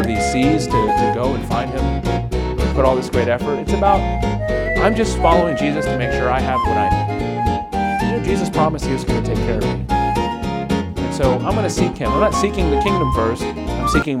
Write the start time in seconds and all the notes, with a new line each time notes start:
Already playing: D#2
0.06 F5
0.15 C#2 C#3 G#3 B3 F4 G#4
0.42 B1 C#3 G#3 B3 F4 G#4
0.58 B3 F4 G#4
0.69 A#1 C#3 G#3 B3 F4 G#4 B5
0.85 G#5, muted upright bass stroke
0.95 G#1 C#3 G#3 B3 F4 G#4
1.23 F#1 C#3 F3 F#3 A#3 C#4 F4 F#4 A#4
1.50 C#2 C#3 F3 F#3 A#3 C#4 F4 F#4 A#4
1.67 A#3 C#4 F#4
1.77 C2 C#3 F3 F#3 A#3 C#4 F4 F#4 A#4
2.03 A#1 C#3 F3 F#3 A#3 C#4 F4 F#4 A#4
2.31 B1 B2 D#3 F#3 A3 B3 D#4 F#4 A4
2.58 C#2 B2 D#3 F#3 A3 B3 D#4 F#4 A4
2.74 A3 D#4 F#4
2.84 D#2 B2 D#3 F#3 A3 B3 D#4 F#4 A4
3.13 F#2 B2 D#3 F#3 A3 B3 D#4 F#4 A4
3.39 F2 F3 G#3 C#4 F4 A#4
3.67 C#2 F3 G#3 C#4 F4 A#4
3.84 C#4 F4 A#4 G#5
3.94 A#1 F3 G#3 C#4 F4 A#4 F5
4.20 G#1 F3 G#3 C#4 F4 A#4
4.38 D#5
4.47 F#1 C#3 E3 A3 C#4 F#4
4.66 E5
4.75 A1 C#3 E3 A3 C#4 F#4
4.92 A3 C#4 F#4
5.02 B1 B2 F#3 A3 D#4 F#4
5.19 F#5
5.29 D#2 B2 F#3 A3 D#4 F#4 D#5
5.57 C#2 C#3 G#3 C4 F4 G#4
5.75 C5
5.83 C2 C#3 G#3 C4 F4 G#4
6.01 C4 F4 G#4 C#5
6.10 C#2 C#3 G#3 C4 F4 G#4
6.36 D#2 C#3 G#3 C4 F4 G#4
6.54 C6
6.63 F2 F3 C4 D#4 G#4 G#5
6.91 G#2 F3 C4 D#4 G#4
7.08 C4 D#4 G#4 F5
7.18 A#2 D3 F3 A#3 D4 G#4
7.35 G#5
7.45 F2 D3 F3 A#3 D4 G#4
7.60 muted upright bass stroke
7.72 D#2 D#3 G3 A#3 D4 G4 G5
7.99 A#1 D#3 G3 A#3 D4 G4 A5
8.16 A#3 D4 G4
8.26 D2 D#3 G3 A#3 D4 G4
8.42 muted upright bass stroke
8.53 C2 D#3 G3 A#3 D4 G4
8.80 B1 B2 D#3 F#3 A3 B3 D#4 F#4 A4
9.07 A1 B2 D#3 F#3 A3 B3 D#4 F#4 A4
9.24 A3 D#4 F#4
9.35 F#1 B2 D#3 F#3 A3 B3 D#4 F#4 A4
9.61 B1 B2 D#3 F#3 A3 B3 D#4 F#4 A4
9.89 A#1 F3 G#3 C#4 F4 A#4 G#5
10.15 D#2 F3 G#3 C#4 F4 A#4 A#5
10.31 C#4 F4 A#4
10.42 C#2 F3 G#3 C#4 F4 A#4
10.69 F2 F3 G#3 C#4 F4 A#4
10.96 D#2 D#3 F#3 C#4 D#4 A#4
11.22 A#2 D#3 F#3 C#4 D#4 A#4
11.40 C#4 D#4 A#4
11.49 G#2 D#3 F#3 C4 D#4 G#4
11.76 A#2 D#3 F#3 C4 D#4 G#4
11.92 muted upright bass stroke
12.03 C#2 C#3 G#3 C4 F4 G#4 C6
12.30 D#2 C#3 G#3 C4 F4 G#4 C#6
12.48 C4 F4 G#4
12.57 C#2 C#3 G#3 C4 F4 G#4
12.75 G#5
12.84 C2 C#3 G#3 C4 F4 G#4 C6
13.12 F2 F3 C4 D#4 G#4
13.39 D#2 F3 C4 D#4 G#4
13.56 C4 D#4 G#4
13.66 A#1 F3 G#3 D4 F4 A#4
13.83 D6
13.92 D2 F3 G#3 D4 F4 A#4 F6